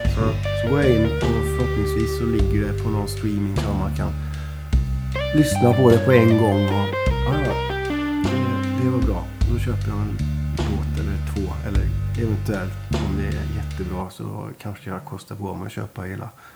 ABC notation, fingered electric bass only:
X:1
M:12/8
L:1/8
Q:3/8=51
K:C
V:1 name="Fingered electric bass" clef=bass
G,,,2 D,, D,,3 G,,,3 D,,3 | C,,2 G,, G,,3 C,,3 G,,3 | G,,,2 D,, D,,3 G,,,3 D,,3 |]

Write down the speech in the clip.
Så, Ja. så går jag in och förhoppningsvis så ligger det på någon streaming så man kan lyssna på det på en gång. Och ja, det, det var bra. Då köper jag en låt eller två. Eller eventuellt om det är jättebra så kanske jag kostar på mig att köpa hela